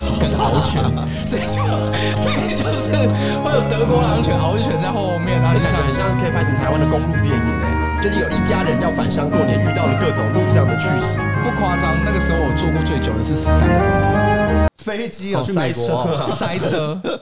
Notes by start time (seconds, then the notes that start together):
Already playing: C#3 C#4 G#4
0.08 D#2 D#3 G#3 C4 G#4 C5 D#5
0.26 C4
0.43 G2 G#4
0.60 G#2 C5
0.78 A#2 D#3 A#3 D#4 G4 A#4
0.95 D#4 G4
1.13 G#1 G#2 D#5, triangle
1.30 G#3 C4 D#4 G#4 C5 F5
1.47 G#1 G#2 G#4 G5
1.64 G#3 D#4 G#4 C5
1.81 G#1 G#2 D#4 G#5
1.98 G#3 C4 D#4 G#4 C5
2.15 G#1 G#2 G#3 D#4 F#4 C5 D#5
2.32 G#3 C4 D#4 F#4 C5
2.49 G#1 G#2 G#4
2.66 G#3 D#4 F#4 C5
2.82 G#1 G#2 F#4
2.99 G#3 C4 D#4 F#4 C5
3.15 C#2 C#3 G#3 C#4 F4 C#5 G#5
3.33 F4 G#4
3.50 C#2 C#3 G#3 C#4 E4 C#5 E5
3.67 E4 G#4
3.84 D#2 D#3 F3 C#4 D#4 C5 G5
4.02 F4 C5
4.19 G#1 G#2 D#3 C4 D#4 C5 G#5
4.37 C4
4.55 C5
4.72 D#4
4.90 C4
5.07 D#3 C5
5.24 B1 G#2 B2 B3 B4
5.42 D#3
5.59 C#2 C#3 B3 C#4 C#5
5.76 D#4
5.93 B1 B2 B3 B4 D#5
6.11 B3
6.27 G#1 G#2 B2 G#3 G#4
6.45 G#3
6.61 D#2 D#3 B3 D#4 D#5
6.78 D#4
6.95 D#5
7.12 G#1 G#2 G#3 B3 G#4
7.28 D#2 D#3 A#3 D#4 F#4 A#5
7.45 A#3 D#4 A#5
7.62 D#2 A#3 D#4 A#4 A#5
7.79 A#3 D#4 D#5 A#5
7.96 D#2 A#3 D#4 G#4 A#4 A#5
8.13 A#3 D#4 A#5
8.30 F#1 F#2 A#3 D#4 F#4 A#5
8.47 F#3 A#3 D#4 A#5
8.64 F#1 F#2 A#3 D#4 D#5 A#5
8.81 A#3 D#4 A#5
8.98 F#1 F#2 A#3 D#4 D#5 A#5
9.15 A#3 D#4 A#5
9.31 G#1 G#2 G#3 C4 D#5
9.48 G#1 G#2 D#3 G#3 G#4 C6
9.65 G#1 G#2 G#3 D#4 F5 G#5
9.82 G#1 G#2 G#3 C4 D#4 D#5
9.98 G#1 G#2 G#3 G#4 C5 D#5 C6
10.16 G#1 G#2 G#3 D#4 G#5
10.32 G#1 G#2 F#3 D#4 D#5 F#5
10.49 G#1 G#2 D#3 F#3 G#4 C6
10.66 G#1 G#2 F#3 F#4 F5 G#5
10.83 G#1 G#2 F#3 D#4 F#5
11.00 G#1 G#2 F#3 G#4 C5 D#5 C6
11.16 G#1 G#2 F#3 F#4 C#5 G#5
11.34 C#2 C#3 F3 G#4 C5 C#6
11.51 C#4
11.68 F3 G#4 C#5 C#6
11.86 F4
12.02 F3 G#4 C#5 C#6
12.21 F3
12.38 D#2 D#3 D#4 G#4 A#5
12.57 A#3
12.74 D#3 D#4 G4 A#5
12.92 G3 A#4
13.10 F3 D#4
13.27 G#2 D#3 A#3
13.32 G#3
13.36 D#4
13.41 D#2 D#3 D#4 C5 D#5
13.45 D#2 D#3 D#4
13.61 F1 F2 F3 F4 F5
13.78 G1 G2 G3 G4 G5
14.13 G#1 G#2 G#3 G#4 G#5
14.30 G#2
14.34 G#3
14.39 F#4
14.43 D#3 C5
14.47 D#2 D#3 D#4 D#5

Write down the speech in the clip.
跟獒犬，所以就所以就是会有德国狼犬、獒犬在后面，然后就感觉很像可以拍什么台湾的公路电影呢？就是有一家人要返乡过年，遇到了各种路上的趣事，不夸张。那个时候我坐过最久的是十三个钟头。飞机有去美国 塞车，